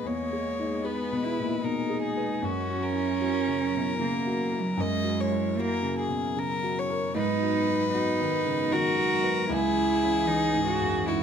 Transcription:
Already playing: G#3 G#4 B4 D#5
0.04 E2 A#3 C#5
0.33 G#4
0.59 D#4
0.83 B3 G#4 B4
1.12 B2
1.23 E4
1.40 A#2
1.62 B2 D#4 A#4
1.90 G#4
2.03 G#4
2.17 B4
2.39 F#2 F#3 C#4 E4 A#4
2.44 F#4
2.67 F#4
2.83 A#4
2.94 E4
3.21 F#4
3.48 C#3
3.75 B2
4.00 C#3 A#3
4.26 F#4
4.51 A#4
4.61 F#3
4.77 F#2 G#3 D#5
5.04 F#4
5.20 C#5
5.31 E4
5.58 A#3 F#4 A#4
5.82 C#3
5.99 G#4
6.09 B2
6.37 C#3 A#4
6.63 F#4
6.79 C#5
6.90 A#4
7.14 G#2 F#3 B3 D#4 B4
7.42 F#4
7.68 D#4
7.92 D#4 F#4
8.20 D#3
8.46 C#3
8.71 D#3 F#4 A#4
8.96 F#4
9.23 B4
9.49 C#2 E3 C#4 E4 G#4
9.77 E4
10.03 C#4
10.27 E3 D#4
10.54 G#2
10.66 F#4
10.81 F#2
11.06 G#2 E4 F#4

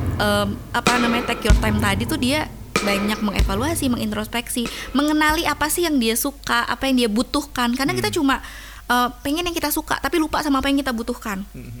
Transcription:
0.87 cross-stick
1.50 kick
2.76 cross-stick
3.39 kick
4.66 cross-stick
5.29 kick
6.56 cross-stick
7.20 kick
8.47 cross-stick

